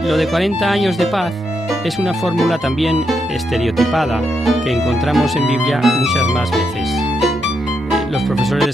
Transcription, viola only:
0, 0, Header, 1, 2, 480
1, 0, Start_track
1, 0, Key_signature, 0, "minor"
1, 0, Tempo, 482703
1, 514, Time_signature, 6, 3, 24, 8
1, 984, Tempo, 464756
1, 3384, Tempo, 459770
1, 8967, End_track
2, 0, Start_track
2, 0, Title_t, "Viola"
2, 0, Program_c, 0, 41
2, 0, Note_on_c, 0, 64, 41
2, 301, Note_off_c, 0, 64, 0
2, 985, Note_on_c, 0, 64, 49
2, 1096, Note_off_c, 0, 64, 0
2, 1708, Note_on_c, 0, 62, 42
2, 1819, Note_off_c, 0, 62, 0
2, 2425, Note_on_c, 0, 60, 46
2, 2536, Note_off_c, 0, 60, 0
2, 3143, Note_on_c, 0, 60, 50
2, 3255, Note_off_c, 0, 60, 0
2, 3861, Note_on_c, 0, 59, 54
2, 3972, Note_off_c, 0, 59, 0
2, 4572, Note_on_c, 0, 59, 49
2, 4682, Note_off_c, 0, 59, 0
2, 5298, Note_on_c, 0, 59, 56
2, 5405, Note_off_c, 0, 59, 0
2, 6010, Note_on_c, 0, 59, 55
2, 6122, Note_off_c, 0, 59, 0
2, 6740, Note_on_c, 0, 64, 61
2, 6846, Note_off_c, 0, 64, 0
2, 7453, Note_on_c, 0, 65, 60
2, 7563, Note_off_c, 0, 65, 0
2, 8172, Note_on_c, 0, 64, 63
2, 8283, Note_off_c, 0, 64, 0
2, 8905, Note_on_c, 0, 64, 62
2, 8967, Note_off_c, 0, 64, 0
2, 8967, End_track
0, 0, End_of_file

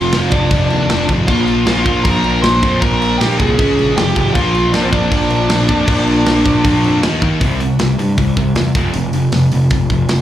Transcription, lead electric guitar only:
0, 0, Header, 1, 2, 480
1, 0, Start_track
1, 0, Tempo, 382653
1, 1613, Time_signature, 4, 2, 24, 8
1, 12809, End_track
2, 0, Start_track
2, 0, Title_t, "Lead electric guitar"
2, 0, Program_c, 0, 29
2, 0, Note_on_c, 0, 65, 74
2, 0, Note_on_c, 0, 77, 93
2, 355, Note_off_c, 0, 77, 0
2, 367, Note_off_c, 0, 65, 0
2, 376, Note_on_c, 0, 74, 94
2, 415, Note_on_c, 0, 62, 73
2, 1305, Note_off_c, 0, 74, 0
2, 1324, Note_off_c, 0, 62, 0
2, 1600, Note_on_c, 0, 77, 93
2, 1633, Note_on_c, 0, 65, 73
2, 2071, Note_off_c, 0, 65, 0
2, 2072, Note_off_c, 0, 77, 0
2, 2087, Note_on_c, 0, 77, 96
2, 2107, Note_on_c, 0, 65, 70
2, 2548, Note_off_c, 0, 65, 0
2, 2552, Note_on_c, 0, 82, 107
2, 2586, Note_off_c, 0, 77, 0
2, 2588, Note_on_c, 0, 70, 85
2, 3010, Note_off_c, 0, 82, 0
2, 3029, Note_off_c, 0, 70, 0
2, 3038, Note_on_c, 0, 84, 107
2, 3074, Note_on_c, 0, 72, 77
2, 3512, Note_off_c, 0, 72, 0
2, 3521, Note_off_c, 0, 84, 0
2, 3526, Note_on_c, 0, 82, 99
2, 3562, Note_on_c, 0, 70, 77
2, 3985, Note_on_c, 0, 79, 94
2, 3997, Note_off_c, 0, 70, 0
2, 4016, Note_on_c, 0, 67, 79
2, 4026, Note_off_c, 0, 82, 0
2, 4239, Note_off_c, 0, 67, 0
2, 4239, Note_off_c, 0, 79, 0
2, 4239, Note_on_c, 0, 80, 100
2, 4259, Note_on_c, 0, 68, 81
2, 4928, Note_off_c, 0, 68, 0
2, 4968, Note_off_c, 0, 80, 0
2, 4978, Note_on_c, 0, 79, 96
2, 5001, Note_on_c, 0, 67, 73
2, 5435, Note_off_c, 0, 79, 0
2, 5436, Note_off_c, 0, 67, 0
2, 5440, Note_on_c, 0, 77, 98
2, 5468, Note_on_c, 0, 65, 76
2, 5909, Note_off_c, 0, 65, 0
2, 5925, Note_on_c, 0, 74, 92
2, 5942, Note_on_c, 0, 62, 73
2, 5943, Note_off_c, 0, 77, 0
2, 6040, Note_off_c, 0, 74, 0
2, 6045, Note_on_c, 0, 72, 83
2, 6051, Note_off_c, 0, 62, 0
2, 6071, Note_on_c, 0, 60, 65
2, 6102, Note_off_c, 0, 72, 0
2, 6122, Note_off_c, 0, 60, 0
2, 6177, Note_on_c, 0, 74, 89
2, 6195, Note_on_c, 0, 62, 66
2, 8765, Note_off_c, 0, 74, 0
2, 8773, Note_off_c, 0, 62, 0
2, 12809, End_track
0, 0, End_of_file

